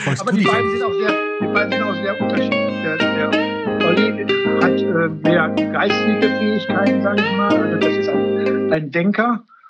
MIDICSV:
0, 0, Header, 1, 4, 480
1, 0, Start_track
1, 0, Key_signature, -4, "major"
1, 0, Tempo, 640342
1, 816, Time_signature, 7, 3, 24, 8
1, 6554, End_track
2, 0, Start_track
2, 0, Title_t, "Lead electric guitar"
2, 0, Program_c, 0, 29
2, 342, Note_on_c, 0, 67, 66
2, 810, Note_off_c, 0, 67, 0
2, 813, Note_on_c, 0, 68, 71
2, 1172, Note_on_c, 0, 70, 70
2, 1186, Note_off_c, 0, 68, 0
2, 1209, Note_off_c, 0, 70, 0
2, 1289, Note_on_c, 0, 72, 78
2, 1886, Note_off_c, 0, 72, 0
2, 1889, Note_on_c, 0, 73, 75
2, 2012, Note_off_c, 0, 73, 0
2, 2012, Note_on_c, 0, 72, 86
2, 2249, Note_on_c, 0, 70, 76
2, 2263, Note_off_c, 0, 72, 0
2, 2484, Note_off_c, 0, 70, 0
2, 2493, Note_on_c, 0, 70, 78
2, 2830, Note_off_c, 0, 70, 0
2, 2854, Note_on_c, 0, 68, 69
2, 2975, Note_off_c, 0, 68, 0
2, 2978, Note_on_c, 0, 70, 72
2, 3043, Note_off_c, 0, 70, 0
2, 3218, Note_on_c, 0, 67, 65
2, 3669, Note_off_c, 0, 67, 0
2, 4422, Note_on_c, 0, 68, 75
2, 4644, Note_off_c, 0, 68, 0
2, 4664, Note_on_c, 0, 72, 84
2, 5383, Note_on_c, 0, 70, 75
2, 5403, Note_off_c, 0, 72, 0
2, 5720, Note_off_c, 0, 70, 0
2, 5720, Note_on_c, 0, 68, 75
2, 5831, Note_off_c, 0, 68, 0
2, 5858, Note_on_c, 0, 67, 73
2, 6554, Note_off_c, 0, 67, 0
2, 6554, End_track
3, 0, Start_track
3, 0, Title_t, "Synth arpeggio sound"
3, 0, Program_c, 1, 84
3, 816, Note_on_c, 1, 63, 82
3, 1086, Note_off_c, 1, 63, 0
3, 1295, Note_on_c, 1, 60, 69
3, 1565, Note_off_c, 1, 60, 0
3, 1775, Note_on_c, 1, 60, 77
3, 2046, Note_off_c, 1, 60, 0
3, 2258, Note_on_c, 1, 63, 75
3, 2393, Note_off_c, 1, 63, 0
3, 2496, Note_on_c, 1, 63, 84
3, 2766, Note_off_c, 1, 63, 0
3, 2976, Note_on_c, 1, 60, 71
3, 3246, Note_off_c, 1, 60, 0
3, 3458, Note_on_c, 1, 60, 75
3, 3728, Note_off_c, 1, 60, 0
3, 3937, Note_on_c, 1, 63, 78
3, 4072, Note_off_c, 1, 63, 0
3, 4178, Note_on_c, 1, 63, 86
3, 4448, Note_off_c, 1, 63, 0
3, 4663, Note_on_c, 1, 60, 73
3, 4931, Note_off_c, 1, 60, 0
3, 5146, Note_on_c, 1, 60, 77
3, 5413, Note_off_c, 1, 60, 0
3, 5624, Note_on_c, 1, 63, 76
3, 5758, Note_off_c, 1, 63, 0
3, 5866, Note_on_c, 1, 63, 81
3, 6133, Note_off_c, 1, 63, 0
3, 6343, Note_on_c, 1, 60, 75
3, 6554, Note_off_c, 1, 60, 0
3, 6554, End_track
4, 0, Start_track
4, 0, Title_t, "Grand piano"
4, 0, Program_c, 2, 0
4, 1050, Note_on_c, 2, 44, 60
4, 1054, Note_on_c, 2, 58, 52
4, 1056, Note_on_c, 2, 60, 51
4, 1060, Note_on_c, 2, 63, 50
4, 1065, Note_on_c, 2, 67, 62
4, 1510, Note_off_c, 2, 44, 0
4, 1512, Note_off_c, 2, 58, 0
4, 1513, Note_off_c, 2, 60, 0
4, 1515, Note_off_c, 2, 63, 0
4, 1518, Note_off_c, 2, 67, 0
4, 1649, Note_on_c, 2, 44, 71
4, 1652, Note_on_c, 2, 58, 63
4, 1657, Note_on_c, 2, 60, 65
4, 1658, Note_on_c, 2, 63, 62
4, 1662, Note_on_c, 2, 67, 77
4, 2110, Note_off_c, 2, 44, 0
4, 2111, Note_off_c, 2, 58, 0
4, 2114, Note_off_c, 2, 60, 0
4, 2114, Note_off_c, 2, 63, 0
4, 2116, Note_off_c, 2, 67, 0
4, 2254, Note_on_c, 2, 44, 60
4, 2257, Note_on_c, 2, 58, 55
4, 2261, Note_on_c, 2, 60, 61
4, 2264, Note_on_c, 2, 63, 55
4, 2267, Note_on_c, 2, 67, 70
4, 2622, Note_off_c, 2, 44, 0
4, 2623, Note_off_c, 2, 58, 0
4, 2625, Note_off_c, 2, 60, 0
4, 2626, Note_off_c, 2, 63, 0
4, 2628, Note_off_c, 2, 67, 0
4, 2737, Note_on_c, 2, 44, 62
4, 2741, Note_on_c, 2, 58, 60
4, 2746, Note_on_c, 2, 60, 60
4, 2749, Note_on_c, 2, 63, 58
4, 2751, Note_on_c, 2, 67, 71
4, 3194, Note_off_c, 2, 44, 0
4, 3196, Note_off_c, 2, 58, 0
4, 3199, Note_off_c, 2, 60, 0
4, 3200, Note_off_c, 2, 63, 0
4, 3201, Note_off_c, 2, 67, 0
4, 3333, Note_on_c, 2, 44, 67
4, 3337, Note_on_c, 2, 58, 59
4, 3341, Note_on_c, 2, 60, 59
4, 3343, Note_on_c, 2, 63, 58
4, 3346, Note_on_c, 2, 70, 73
4, 3793, Note_off_c, 2, 44, 0
4, 3795, Note_off_c, 2, 58, 0
4, 3797, Note_off_c, 2, 60, 0
4, 3797, Note_off_c, 2, 63, 0
4, 3799, Note_off_c, 2, 70, 0
4, 3929, Note_on_c, 2, 44, 76
4, 3932, Note_on_c, 2, 58, 70
4, 3935, Note_on_c, 2, 60, 71
4, 3940, Note_on_c, 2, 63, 69
4, 3941, Note_on_c, 2, 67, 83
4, 4299, Note_off_c, 2, 44, 0
4, 4301, Note_off_c, 2, 58, 0
4, 4302, Note_off_c, 2, 60, 0
4, 4305, Note_off_c, 2, 63, 0
4, 4305, Note_off_c, 2, 67, 0
4, 4413, Note_on_c, 2, 44, 58
4, 4415, Note_on_c, 2, 58, 58
4, 4420, Note_on_c, 2, 60, 56
4, 4422, Note_on_c, 2, 63, 55
4, 4427, Note_on_c, 2, 79, 66
4, 4872, Note_off_c, 2, 44, 0
4, 4874, Note_off_c, 2, 58, 0
4, 4876, Note_off_c, 2, 60, 0
4, 4877, Note_off_c, 2, 63, 0
4, 4879, Note_off_c, 2, 79, 0
4, 5012, Note_on_c, 2, 44, 72
4, 5015, Note_on_c, 2, 58, 64
4, 5018, Note_on_c, 2, 60, 69
4, 5020, Note_on_c, 2, 63, 64
4, 5024, Note_on_c, 2, 67, 82
4, 5472, Note_off_c, 2, 44, 0
4, 5473, Note_off_c, 2, 58, 0
4, 5475, Note_off_c, 2, 60, 0
4, 5476, Note_off_c, 2, 63, 0
4, 5478, Note_off_c, 2, 67, 0
4, 5612, Note_on_c, 2, 44, 67
4, 5615, Note_on_c, 2, 58, 57
4, 5619, Note_on_c, 2, 60, 61
4, 5622, Note_on_c, 2, 63, 60
4, 5625, Note_on_c, 2, 65, 76
4, 5980, Note_off_c, 2, 44, 0
4, 5982, Note_off_c, 2, 58, 0
4, 5984, Note_off_c, 2, 60, 0
4, 5985, Note_off_c, 2, 63, 0
4, 5987, Note_off_c, 2, 65, 0
4, 6091, Note_on_c, 2, 44, 66
4, 6096, Note_on_c, 2, 58, 61
4, 6100, Note_on_c, 2, 60, 56
4, 6102, Note_on_c, 2, 63, 58
4, 6106, Note_on_c, 2, 67, 73
4, 6551, Note_off_c, 2, 44, 0
4, 6553, Note_off_c, 2, 58, 0
4, 6554, Note_off_c, 2, 60, 0
4, 6554, Note_off_c, 2, 63, 0
4, 6554, Note_off_c, 2, 67, 0
4, 6554, End_track
0, 0, End_of_file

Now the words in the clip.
Aber du die beiden sind auch sehr, die beiden sind auch sehr unterschiedlich. Der, der Olli hat äh, mehr geistige Fähigkeiten, sage ich mal. Also das ist ein, ein Denker.